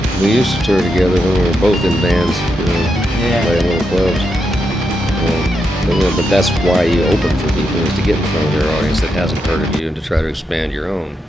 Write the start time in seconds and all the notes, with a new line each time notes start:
Already playing: G3
0.04 C1 C2 G2 C3 C4 D#4, kick, china, crash
0.15 C2 G2
0.23 C1 C2 G2 C3 G5
0.34 C2 G2
0.41 C1 C2 G2 C3, china
0.60 C1 C2 G2 C3 G#5, kick
0.70 C2 G2
0.78 C1 C2 G2 C3 F5, snare, china
0.98 G1 C2 G2 C3, kick
1.08 C2 G2
1.17 G1 C2 G2 C3, kick, china
1.35 C1 C2 G2 C3, kick
1.45 C2 G2
1.53 C1 C2 G2 C3, kick, china
1.65 C2 G2
1.72 C1 G2 C3 A#5
1.76 C2
1.84 C2 G2
1.91 C1 C2 C3, china
1.95 G2
2.10 C1 C2 G2 C3 C6, kick
2.21 C2 G2
2.28 G1 G2 D4 G4 G5, snare, china
2.32 D3 G3
2.48 F1 G2 D3 G3, kick
2.59 G2 D3
2.67 D1 D2 A2 D3 A3 E4 D5, kick, snare
2.71 D3
2.76 A5
2.85 F#1 D2 A2 D3 G#5, floor tom
2.96 D2 A2 F#5
3.03 C1 C2 C4 D#4 G5, kick, crash, china
3.07 G2 C3 G3
3.15 C2 G2
3.21 C1 C2 G2 C3
3.33 C2 G2 F5
3.40 C1 C2 G2 C3, china
3.44 D#5
3.55 C#5
3.60 C1 C2 G2 C3 D#5, kick
3.72 C2 G2 F5
3.77 C1 C2 G2, snare, china
3.81 C3 D#5
3.89 C5
3.97 G1 C2 G2 C3 A#4, kick
4.07 C2 G2 C#5
4.15 G1 C2 G2 C3 D#5, kick, china
4.21 F5
4.33 C1 C2 G2 C3 F#5, kick
4.43 C2 G2 G#5
4.52 C1 C2 G2 C3 G5, kick, china
4.63 C2 G2
4.71 C1 C2 G2 C3
4.82 C2 G2
4.90 C1 C2 G2 C3, china
5.08 G#1 C2 G2 C3, kick
5.19 C2 G2
5.26 A#1 A#2 F3 A#3 F4, snare, china
5.46 A#1 A#2 F3 A#3, kick
5.55 A#2 F3
5.62 G1 G2 D3 G3 D4, kick, china
5.81 C2 G2 D3 G3, kick
5.92 G2 D3 B5
6.00 C1 C2 G2 C3 C4 D#4 C6, kick, china, crash
6.04 C3 C#6
6.10 C2 G2 C6
6.18 C1 C2 G2 C3 A#5
6.29 C2 G2 G#5
6.36 C1 C2 G2 C3 G5, china
6.40 G2
6.46 G#5
6.56 C1 C2 G2 C3 F5, kick
6.65 C2 G2 E5
6.74 C1 C2 G2 C3 D#5, snare, china
6.86 C#5
6.93 G1 C2 G2 C3 C5, kick
7.03 C2 G2 A#4
7.12 G1 C2 G2 C3 C5, kick, china
7.22 D#5
7.30 C1 C2 G2 C3, kick
7.40 C2 G2
7.48 C1 C2 G2 C3, kick, china
7.60 C2 G2
7.68 C1 C2 G2 C3
7.79 C2 G2
7.85 C1 C2 G2 C3, china
8.05 C1 C2 G2 C3, kick
8.16 C2 G2
8.23 G1 G2 D3 G3 D4, snare
8.42 G2 D3 G3
8.54 G2 D3
8.60 D1 D2 A2 D3 A3 E4 D5, kick, snare
8.79 F#1 D2 A2 D3, snare
8.90 D2 A2
8.98 C1 C2 G2 C3 G3 C4 D#4, kick, china
9.07 C1 C2 G2
9.16 C1 C2 G2
9.35 muted picked electric bass stroke, muted distorted electric guitar stroke, china
9.44 F1 F2 C3, kick
9.53 C1 C2 G2
9.63 C1 C2 G2
9.71 C1 C2 G2, snare, china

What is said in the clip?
we used to tour together when we were both in vans, you know, Yeah. playing little clubs. Um, but you know, but that's why you open for people is to get in front of their audience that hasn't heard of you and to try to expand your own